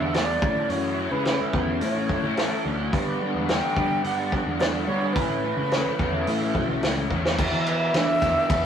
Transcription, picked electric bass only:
0, 0, Header, 1, 2, 480
1, 0, Start_track
1, 0, Tempo, 557103
1, 610, Time_signature, 4, 2, 24, 8
1, 7453, End_track
2, 0, Start_track
2, 0, Title_t, "Picked electric bass"
2, 0, Program_c, 0, 34
2, 2, Note_on_c, 0, 40, 82
2, 318, Note_off_c, 0, 40, 0
2, 360, Note_on_c, 0, 45, 91
2, 573, Note_off_c, 0, 45, 0
2, 597, Note_on_c, 0, 42, 90
2, 916, Note_off_c, 0, 42, 0
2, 957, Note_on_c, 0, 49, 69
2, 1172, Note_off_c, 0, 49, 0
2, 1320, Note_on_c, 0, 40, 91
2, 1533, Note_off_c, 0, 40, 0
2, 1561, Note_on_c, 0, 45, 77
2, 1774, Note_off_c, 0, 45, 0
2, 1926, Note_on_c, 0, 45, 77
2, 2137, Note_off_c, 0, 45, 0
2, 2286, Note_on_c, 0, 38, 74
2, 2497, Note_off_c, 0, 38, 0
2, 2525, Note_on_c, 0, 43, 94
2, 2736, Note_off_c, 0, 43, 0
2, 2885, Note_on_c, 0, 40, 77
2, 3096, Note_off_c, 0, 40, 0
2, 3244, Note_on_c, 0, 43, 84
2, 3456, Note_off_c, 0, 43, 0
2, 3481, Note_on_c, 0, 43, 78
2, 3798, Note_off_c, 0, 43, 0
2, 3841, Note_on_c, 0, 40, 85
2, 4159, Note_off_c, 0, 40, 0
2, 4199, Note_on_c, 0, 55, 88
2, 4413, Note_off_c, 0, 55, 0
2, 4441, Note_on_c, 0, 45, 93
2, 4759, Note_off_c, 0, 45, 0
2, 4797, Note_on_c, 0, 49, 78
2, 5012, Note_off_c, 0, 49, 0
2, 5163, Note_on_c, 0, 40, 88
2, 5375, Note_off_c, 0, 40, 0
2, 5402, Note_on_c, 0, 45, 83
2, 5615, Note_off_c, 0, 45, 0
2, 5641, Note_on_c, 0, 35, 75
2, 5861, Note_off_c, 0, 35, 0
2, 5876, Note_on_c, 0, 37, 67
2, 6098, Note_off_c, 0, 37, 0
2, 6119, Note_on_c, 0, 40, 69
2, 6340, Note_off_c, 0, 40, 0
2, 6365, Note_on_c, 0, 40, 82
2, 6472, Note_off_c, 0, 40, 0
2, 6478, Note_on_c, 0, 52, 79
2, 6796, Note_off_c, 0, 52, 0
2, 6841, Note_on_c, 0, 52, 80
2, 7053, Note_off_c, 0, 52, 0
2, 7083, Note_on_c, 0, 40, 95
2, 7190, Note_off_c, 0, 40, 0
2, 7321, Note_on_c, 0, 40, 96
2, 7453, Note_off_c, 0, 40, 0
2, 7453, End_track
0, 0, End_of_file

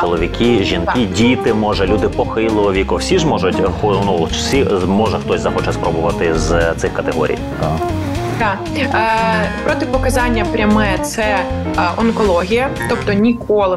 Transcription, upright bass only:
0, 0, Header, 1, 3, 480
1, 0, Start_track
1, 0, Tempo, 256959
1, 1289, Time_signature, 4, 2, 24, 8
1, 24641, End_track
2, 0, Start_track
2, 0, Title_t, "Upright bass"
2, 0, Program_c, 0, 32
2, 0, Note_on_c, 0, 36, 79
2, 287, Note_off_c, 0, 36, 0
2, 337, Note_on_c, 0, 31, 82
2, 780, Note_off_c, 0, 31, 0
2, 807, Note_on_c, 0, 34, 78
2, 1255, Note_off_c, 0, 34, 0
2, 1295, Note_on_c, 0, 36, 79
2, 2000, Note_off_c, 0, 36, 0
2, 2244, Note_on_c, 0, 31, 84
2, 2696, Note_off_c, 0, 31, 0
2, 2744, Note_on_c, 0, 36, 79
2, 3187, Note_off_c, 0, 36, 0
2, 3232, Note_on_c, 0, 29, 78
2, 4139, Note_off_c, 0, 29, 0
2, 4195, Note_on_c, 0, 36, 87
2, 5101, Note_off_c, 0, 36, 0
2, 5149, Note_on_c, 0, 36, 92
2, 6059, Note_off_c, 0, 36, 0
2, 6102, Note_on_c, 0, 41, 87
2, 7015, Note_off_c, 0, 41, 0
2, 7064, Note_on_c, 0, 34, 77
2, 7530, Note_off_c, 0, 34, 0
2, 7551, Note_on_c, 0, 41, 86
2, 8013, Note_off_c, 0, 41, 0
2, 8024, Note_on_c, 0, 39, 85
2, 8490, Note_off_c, 0, 39, 0
2, 8497, Note_on_c, 0, 41, 97
2, 8759, Note_off_c, 0, 41, 0
2, 8999, Note_on_c, 0, 42, 89
2, 9448, Note_off_c, 0, 42, 0
2, 9459, Note_on_c, 0, 37, 89
2, 9927, Note_off_c, 0, 37, 0
2, 9934, Note_on_c, 0, 35, 77
2, 10404, Note_off_c, 0, 35, 0
2, 10428, Note_on_c, 0, 33, 94
2, 10891, Note_off_c, 0, 33, 0
2, 10918, Note_on_c, 0, 37, 82
2, 11363, Note_off_c, 0, 37, 0
2, 11374, Note_on_c, 0, 32, 85
2, 11843, Note_off_c, 0, 32, 0
2, 11853, Note_on_c, 0, 29, 87
2, 12317, Note_off_c, 0, 29, 0
2, 12328, Note_on_c, 0, 36, 94
2, 12793, Note_off_c, 0, 36, 0
2, 12804, Note_on_c, 0, 32, 79
2, 13277, Note_off_c, 0, 32, 0
2, 13305, Note_on_c, 0, 35, 85
2, 13767, Note_off_c, 0, 35, 0
2, 13787, Note_on_c, 0, 37, 85
2, 14247, Note_off_c, 0, 37, 0
2, 14265, Note_on_c, 0, 39, 89
2, 14519, Note_off_c, 0, 39, 0
2, 14741, Note_on_c, 0, 42, 82
2, 15203, Note_off_c, 0, 42, 0
2, 15229, Note_on_c, 0, 46, 93
2, 15687, Note_off_c, 0, 46, 0
2, 15728, Note_on_c, 0, 44, 84
2, 16176, Note_off_c, 0, 44, 0
2, 16195, Note_on_c, 0, 42, 82
2, 16649, Note_off_c, 0, 42, 0
2, 16662, Note_on_c, 0, 43, 84
2, 16915, Note_off_c, 0, 43, 0
2, 17135, Note_on_c, 0, 41, 92
2, 17598, Note_off_c, 0, 41, 0
2, 17623, Note_on_c, 0, 36, 87
2, 18072, Note_off_c, 0, 36, 0
2, 18083, Note_on_c, 0, 32, 95
2, 18551, Note_off_c, 0, 32, 0
2, 18563, Note_on_c, 0, 29, 90
2, 19030, Note_off_c, 0, 29, 0
2, 19074, Note_on_c, 0, 30, 84
2, 19518, Note_off_c, 0, 30, 0
2, 19529, Note_on_c, 0, 32, 90
2, 19993, Note_off_c, 0, 32, 0
2, 20018, Note_on_c, 0, 34, 93
2, 20477, Note_off_c, 0, 34, 0
2, 20493, Note_on_c, 0, 36, 84
2, 20955, Note_off_c, 0, 36, 0
2, 20972, Note_on_c, 0, 39, 92
2, 21434, Note_off_c, 0, 39, 0
2, 21477, Note_on_c, 0, 41, 90
2, 21919, Note_off_c, 0, 41, 0
2, 21930, Note_on_c, 0, 42, 90
2, 22393, Note_off_c, 0, 42, 0
2, 22420, Note_on_c, 0, 41, 80
2, 22878, Note_off_c, 0, 41, 0
2, 22890, Note_on_c, 0, 39, 87
2, 23354, Note_off_c, 0, 39, 0
2, 23363, Note_on_c, 0, 37, 86
2, 23830, Note_off_c, 0, 37, 0
2, 23852, Note_on_c, 0, 36, 91
2, 24299, Note_off_c, 0, 36, 0
2, 24311, Note_on_c, 0, 34, 83
2, 24641, Note_off_c, 0, 34, 0
2, 24641, End_track
3, 0, Start_track
3, 0, Title_t, "Muted upright bass strokes"
3, 2058, Note_on_c, 9, 29, 34
3, 2245, Note_off_c, 9, 29, 0
3, 8801, Note_on_c, 9, 29, 36
3, 8988, Note_off_c, 9, 29, 0
3, 14556, Note_on_c, 9, 29, 35
3, 14743, Note_off_c, 9, 29, 0
3, 16926, Note_on_c, 9, 29, 41
3, 17113, Note_off_c, 9, 29, 0
3, 24641, End_track
0, 0, End_of_file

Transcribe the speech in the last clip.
чоловіки, жінки, так. діти, може, люди похилого віку. Всі ж можуть ну, всі може хтось захоче спробувати з цих категорій. Так. Е, Протипоказання пряме це е, онкологія, тобто ніколи